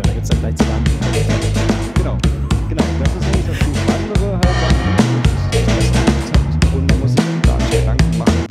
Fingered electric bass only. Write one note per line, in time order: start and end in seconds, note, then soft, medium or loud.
0.04 0.24 G#1 medium
0.31 0.52 D#2 medium
0.59 0.89 C#2 medium
1.00 1.10 B1 medium
1.15 1.35 G#1 medium
1.42 1.82 G#1 medium
1.96 2.17 B1 medium
2.24 2.44 C#2 medium
2.51 2.71 G#1 medium
2.78 3.09 D#2 medium
3.20 3.30 C#2 medium
3.34 3.54 F#1 loud
3.61 4.01 F#1 medium
4.15 4.36 A#1 medium
4.43 4.73 B1 medium
4.84 4.94 F#2 medium
4.98 5.18 B2 loud
5.24 5.45 F#1 loud
5.53 5.73 A#1 loud
5.79 6.00 B1 medium
6.07 6.17 C#2 medium
6.35 6.45 C#2 loud
6.48 6.59 D#2 medium
6.62 6.93 E2 medium
7.03 7.14 B2 medium
7.17 7.37 E3 loud
7.44 7.64 B1 medium
7.72 7.92 B1 loud
7.99 8.20 E3 medium
8.28 8.38 E2 loud